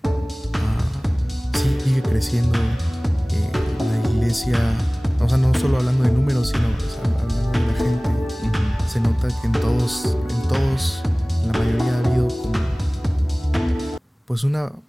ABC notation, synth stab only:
X:1
M:4/4
L:1/8
Q:"Swing 16ths" 1/4=120
K:Bm
V:1 name="Synth stab"
[CDA]6 [DFGA]2 | [DFGA]6 [DFGA] [CEF] | [CEF]6 [B,EA]2 | [B,EA]6 [B,EA] [B,EA] |
[CDA]6 [DFGA]2 | [DFGA]6 [DFGA] [CEF] | [CEF]6 [B,EA]2 |]